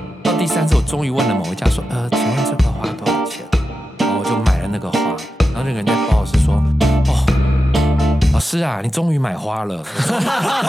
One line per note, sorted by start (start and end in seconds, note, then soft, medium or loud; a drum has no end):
0.25 0.41 A3 medium
0.25 0.41 D4 loud
0.25 0.42 F4 loud
0.25 0.42 A4 loud
0.25 closed hi-hat medium
0.50 0.62 A3 medium
0.50 0.62 D4 medium
0.50 0.62 F4 medium
0.50 0.62 A4 medium
0.50 closed hi-hat soft
0.71 kick loud
0.71 closed hi-hat loud
1.18 1.34 A3 medium
1.18 1.35 D4 medium
1.18 1.35 F4 medium
1.18 1.35 A4 loud
1.18 closed hi-hat medium
1.44 closed hi-hat medium
1.66 kick loud
1.66 cross-stick loud
1.66 closed hi-hat loud
2.12 2.28 A3 loud
2.12 2.28 D4 medium
2.12 2.29 F4 loud
2.12 2.29 A4 medium
2.12 open hi-hat medium
2.37 2.50 A3 medium
2.37 2.50 D4 medium
2.37 2.49 F4 medium
2.37 2.49 A4 medium
2.37 closed hi-hat medium
2.59 kick loud
2.59 closed hi-hat medium
2.84 cross-stick medium
3.06 3.22 A#3 medium
3.06 3.23 D4 medium
3.06 3.23 G4 loud
3.06 3.23 A#4 loud
3.06 closed hi-hat medium
3.30 closed hi-hat medium
3.52 kick loud
3.52 cross-stick loud
3.52 closed hi-hat medium
3.99 4.16 A#3 medium
3.99 4.16 D4 loud
3.99 4.16 G4 medium
3.99 4.17 A#4 loud
3.99 closed hi-hat medium
4.24 4.37 A#3 soft
4.24 4.37 D4 medium
4.24 4.37 G4 medium
4.24 4.36 A#4 medium
4.24 closed hi-hat soft
4.46 kick loud
4.46 closed hi-hat loud
4.93 5.09 A#3 loud
4.93 5.10 D4 loud
4.93 5.10 G4 medium
4.93 5.10 A#4 loud
4.93 closed hi-hat medium
5.18 closed hi-hat medium
5.40 kick loud
5.40 cross-stick loud
5.40 closed hi-hat medium
5.87 6.03 A#3 medium
5.87 6.03 D4 medium
5.87 6.04 G4 medium
5.87 6.04 A#4 medium
5.87 open hi-hat medium
6.12 kick medium
6.12 closed hi-hat medium
6.34 6.78 D2 loud
6.34 kick loud
6.34 closed hi-hat medium
6.81 7.25 C2 medium
6.81 6.97 A3 loud
6.81 6.97 D4 medium
6.81 6.97 F4 medium
6.81 6.98 A4 loud
6.81 closed hi-hat medium
6.81 tambourine medium
7.05 closed hi-hat medium
7.27 7.72 C2 loud
7.27 kick loud
7.27 cross-stick loud
7.27 closed hi-hat medium
7.74 8.19 D2 medium
7.74 7.90 A3 medium
7.74 7.91 D4 loud
7.74 7.91 F4 loud
7.74 7.91 A4 loud
7.74 closed hi-hat medium
7.74 tambourine medium
7.98 8.12 A3 medium
7.98 8.11 D4 medium
7.98 8.11 F4 medium
7.98 8.11 A4 medium
7.98 closed hi-hat soft
8.21 8.41 D2 loud
8.21 kick loud
8.21 closed hi-hat loud